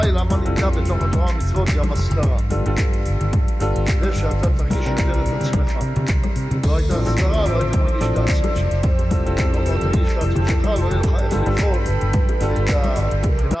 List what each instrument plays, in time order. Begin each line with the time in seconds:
0.03 fingered electric bass F2, kick, closed hi-hat
0.18 closed hi-hat
0.29 fingered electric bass F1, grand piano G3 C4 E4 F4 A4, kick, open hi-hat, high conga
0.45 fingered electric bass F1, grand piano G3 C4 E4 F4 A4, closed hi-hat
0.57 fingered electric bass F2, grand piano G3 C4 E4 F4 A4, kick, clap, closed hi-hat
0.73 closed hi-hat
0.85 fingered electric bass F1, open hi-hat
1.01 fingered electric bass F1, closed hi-hat, low conga
1.12 fingered electric bass F2, kick, closed hi-hat, high conga
1.28 clap, closed hi-hat
1.40 fingered electric bass F1, open hi-hat
1.55 fingered electric bass F1, closed hi-hat, low conga
1.68 fingered electric bass F2, kick, clap, closed hi-hat
1.83 cross-stick, closed hi-hat, high conga
1.95 fingered electric bass F1, open hi-hat
2.10 fingered electric bass F1, closed hi-hat, low conga
2.23 fingered electric bass G2, kick, closed hi-hat
2.38 closed hi-hat
2.50 fingered electric bass G1, grand piano G3 B3 D4 F4 A4, open hi-hat, high conga
2.65 fingered electric bass G1, grand piano G3 B3 D4 F4 A4, closed hi-hat
2.77 fingered electric bass G2, grand piano G3 A4, kick, clap, closed hi-hat
2.93 closed hi-hat
3.05 fingered electric bass G1, open hi-hat
3.21 fingered electric bass G1, closed hi-hat, low conga
3.32 fingered electric bass G2, kick, closed hi-hat, high conga
3.48 closed hi-hat
3.60 fingered electric bass G1, grand piano G3 B3 D4 F4 A4, open hi-hat
3.76 fingered electric bass G1, closed hi-hat
3.88 fingered electric bass G2, kick, clap, closed hi-hat
4.03 cross-stick, closed hi-hat, high conga
4.16 fingered electric bass G1, open hi-hat
4.31 fingered electric bass G1, closed hi-hat
4.43 fingered electric bass C2, kick, closed hi-hat
4.59 closed hi-hat
4.70 fingered electric bass C3, grand piano G3 C4 D4 E4 A#4, kick, open hi-hat, high conga
4.85 fingered electric bass C3, grand piano G3 C4 D4 E4 A#4, closed hi-hat
4.98 fingered electric bass C2, grand piano G3 C4 D4 E4 A#4, kick, clap, closed hi-hat
5.14 closed hi-hat
5.26 fingered electric bass C3, open hi-hat
5.40 fingered electric bass C3, closed hi-hat, low conga
5.53 fingered electric bass C2, kick, cross-stick, closed hi-hat, high conga
5.68 clap, closed hi-hat
5.81 fingered electric bass C3, open hi-hat
5.96 fingered electric bass C3, closed hi-hat, low conga
6.08 fingered electric bass C2, kick, clap, closed hi-hat
6.24 cross-stick, closed hi-hat, high conga
6.36 fingered electric bass C3, open hi-hat
6.51 fingered electric bass C3, closed hi-hat, low conga
6.63 fingered electric bass D2, vibraphone A4, analog synth pad C5 E5 D6, kick, closed hi-hat, crash
6.79 closed hi-hat
6.90 fingered electric bass A1, grand piano F3 C4 D4 E4 A4, open hi-hat, high conga
7.05 fingered electric bass A1, grand piano F3 C4 D4 E4 A4, closed hi-hat, high bongo
7.18 fingered electric bass D2, grand piano F3, kick, clap, closed hi-hat
7.34 closed hi-hat
7.46 fingered electric bass A1, vibraphone C5, open hi-hat, high bongo
7.61 fingered electric bass A1, closed hi-hat, low conga
7.73 fingered electric bass D2, vibraphone C5, kick, closed hi-hat, high conga
7.88 closed hi-hat
8.00 fingered electric bass A1, grand piano F3 C4 D4 E4 A4, open hi-hat, high bongo
8.16 fingered electric bass A1, closed hi-hat
8.28 fingered electric bass D2, vibraphone D5, kick, clap, closed hi-hat
8.44 cross-stick, closed hi-hat, high bongo, high conga
8.56 fingered electric bass F1, analog synth pad A4 G5 E6, vibraphone D5, open hi-hat
8.71 fingered electric bass F1, closed hi-hat
8.83 fingered electric bass F2, vibraphone C5, kick, closed hi-hat
8.99 closed hi-hat, high bongo
9.10 fingered electric bass F1, grand piano G3 C4 E4 F4 A4, kick, open hi-hat, high conga
9.26 fingered electric bass F1, grand piano G3 C4 E4 F4 A4, closed hi-hat
9.37 fingered electric bass F2, grand piano F3 G3 C4 E4 A4, kick, clap, closed hi-hat, high bongo
9.54 closed hi-hat
9.66 fingered electric bass F1, vibraphone G4, open hi-hat
9.81 fingered electric bass F1, closed hi-hat, low conga
9.93 fingered electric bass F2, kick, closed hi-hat, high bongo, high conga
10.09 muted fingered electric bass stroke, clap, closed hi-hat
10.21 fingered electric bass F1, vibraphone E4, open hi-hat
10.35 fingered electric bass F1, closed hi-hat, high bongo, low conga
10.48 fingered electric bass F2, kick, clap, closed hi-hat
10.64 cross-stick, closed hi-hat, high conga
10.76 fingered electric bass F1, vibraphone G4, open hi-hat
10.91 fingered electric bass F1, closed hi-hat, high bongo, low conga
10.97 vibraphone A4
11.03 fingered electric bass G2, vibraphone G4, analog synth pad B5, kick, closed hi-hat
11.19 closed hi-hat
11.31 fingered electric bass G1, grand piano G3 B3 D4 F4 A4, open hi-hat, high bongo, high conga
11.46 fingered electric bass G1, grand piano G3 B3 D4 F4 A4, closed hi-hat
11.57 grand piano G3 B3 D4 A4, kick, clap, closed hi-hat
11.74 closed hi-hat
11.86 fingered electric bass G1, vibraphone B4, open hi-hat, high bongo
12.01 fingered electric bass G1, closed hi-hat, low conga
12.13 fingered electric bass G2, vibraphone B4, kick, closed hi-hat, high conga
12.29 closed hi-hat, high bongo
12.40 fingered electric bass G1, grand piano G3 B3 D4 F4 A4, open hi-hat
12.56 fingered electric bass G1, closed hi-hat
12.68 fingered electric bass G2, vibraphone D5, kick, clap, closed hi-hat
12.84 cross-stick, closed hi-hat, high bongo, high conga
12.96 fingered electric bass G1, vibraphone D5, open hi-hat
13.11 fingered electric bass G1, closed hi-hat
13.23 fingered electric bass C2, vibraphone A#4, analog synth pad C5 E5 A#5 D6, kick, closed hi-hat, high bongo
13.39 closed hi-hat
13.51 fingered electric bass C3, grand piano G3 C4 D4 E4 A#4, kick, open hi-hat, high conga